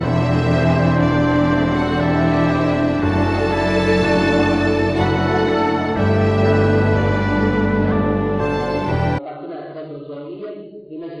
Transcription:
Already playing: E1 E2
0.02 E1 E2 C4 D4 E4 G4 C5 E5
0.53 D4 E4 C5
1.00 E1 E2 D4 G4 D5
1.51 D4 E4 C5
1.74 F#4 A4 F#5
1.98 E1 E2 E4 G4 A4 E5
2.51 D4 E4 G4 C5
3.00 F#1 F#2 A3 D4 E4 F#4 A4 D5 A5
3.52 D4 E4 A4
4.01 F#1 F#2 F#4
4.51 D4 E4 A4
4.98 F#1 F#2 F#4 A4 B4 F#5
5.47 D4 E4 A4
5.96 G1 G2 B2 D4 E4 G4 A4 E5
6.43 B3 D4 A4 B4
6.92 G1 G2 D4 G4 D5
7.42 B3 D4 A4
7.91 G1 G2 D5
8.39 B2 D4 A4 C5 A5
8.86 E1 E2 E3 B3 E4 G4 B4 G5

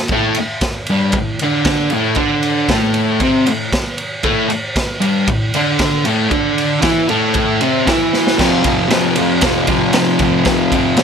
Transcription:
0.08 A2, kick, crash
0.12 A3
0.35 ride
0.40 muted distorted electric guitar stroke
0.61 kick, snare, ride
0.87 G2, ride
0.91 G3
1.12 kick, ride
1.17 A2
1.39 D3, ride
1.44 D4
1.65 kick, snare, ride
1.90 A2 A3, ride
2.15 D3 D4, kick, ride
2.43 ride
2.69 A2 A3, kick, snare, ride
2.94 ride
3.20 C3 C4, kick, ride
3.46 A2, ride
3.73 kick, snare, ride
3.98 ride
4.23 A2 A3, kick, ride
4.50 muted distorted electric guitar stroke, ride
4.76 kick, snare, ride
5.01 G2 G3, ride
5.27 A2, kick, ride
5.54 D3 D4, ride
5.79 kick, snare, ride
6.05 A2 A3, ride
6.30 D3 D4, kick, ride
6.58 ride
6.82 E3 E4, kick, snare, ride
7.09 A2 A3, ride
7.34 kick, ride
7.61 C3 C4, ride
7.87 E3 E4, kick, snare, ride
8.13 snare
8.27 snare
8.37 F2 C3, kick, snare, crash
8.41 F3
8.63 C3 F3, kick, ride
8.89 F2 C3, snare, ride
8.94 F3
9.16 F3, ride
9.22 C3
9.41 F2 C3, kick, snare, ride
9.46 F3
9.67 C3 F3, kick, ride
9.71 F2
9.93 F2 C3, snare, ride
9.98 F3
10.19 F3, kick, ride
10.25 C3
10.45 F2 C3 F3, kick, snare, ride
10.72 F3, kick, ride
10.77 C3
10.97 F2 C3, snare, ride

